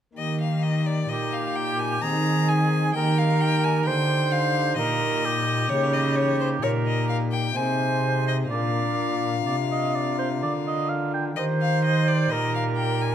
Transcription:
0.13 pipe organ A#3 D#4 G4
0.17 cello D#3, pipe organ D#3, violin D#5
0.41 violin F5
0.63 violin D#5
0.87 violin D5
1.09 cello A#2, pipe organ A#2, oboe G4, violin D#5
1.33 violin F5
1.56 violin G5
1.80 violin G#5
1.99 pipe organ C4 D#4 G#4, violin A#5
2.03 pipe organ D#3, cello D#3, oboe G#4
2.48 violin G#5
2.92 cello D#3, pipe organ A#3 D#4 G4, violin G5
2.96 pipe organ D#3, oboe A#4
3.18 violin F5
3.41 violin G5
3.64 violin G#5
3.85 cello D3, pipe organ D3, oboe C5, violin G5
4.32 violin F5
4.77 cello A#2, pipe organ A#2, oboe A#4, violin D#5
5.25 oboe G4
5.67 pipe organ A#3 D#4 G4, violin C#5
5.72 cello C#3, pipe organ C#3
5.94 violin D#5
6.16 violin C#5
6.41 violin C5
6.63 cello A#2, pipe organ A#2, oboe A#4, violin C#5
6.87 violin D#5
7.09 violin F5
7.32 violin G5
7.52 cello C3, pipe organ C4 D#4 G#4, oboe C5, violin G#5
7.57 pipe organ C3
8.28 violin D#5
8.45 pipe organ D4 F4 A#4
8.49 cello A#2, pipe organ A#2, oboe D5, violin F5
9.45 pipe organ C3, cello C3, oboe D5
9.71 oboe D#5
9.95 oboe D5
10.19 oboe C5
10.41 pipe organ D3, cello D3, oboe D5
10.67 oboe D#5
10.89 oboe F5
11.14 oboe G5
11.32 pipe organ D#4 G4 A#4, violin D#5
11.37 pipe organ D#3, cello D#3, oboe C5
11.61 violin F5
11.85 violin D#5
12.08 violin D5
12.30 pipe organ A#2, cello A#2, oboe A#4, violin D#5
12.55 violin F5
12.77 violin G5
13.01 violin G#5

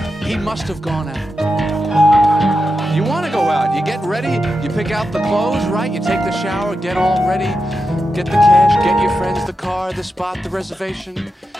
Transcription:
Already playing: harp G#2 D#3 G#3 F4, violin D#5
0.32 harp F4
0.86 harp D#3
1.38 harp G#2 D#4 D#5
1.91 harp D#3 G#4 G#5
2.42 harp G3
2.89 harp D#3
3.33 harp C4 G4 G5
3.82 harp D#3
4.24 harp A#2 F4 F5
4.73 harp F3
5.14 harp G#3 D#4 D#5
5.61 harp F3
6.05 harp A#3 F4 F5
6.52 harp F3
6.95 harp C#2 F#4 F#5
7.42 harp G#2
7.88 harp E3
8.30 harp G#2 G#4 G#5
8.75 harp C#2 A#4 A#5
9.20 harp A#3 C#4

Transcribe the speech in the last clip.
He must have gone out. You want to go out. You get ready. You pick out the clothes, right? You take the shower, get all ready, get the cash, get your friends the car, the spot, the reservation.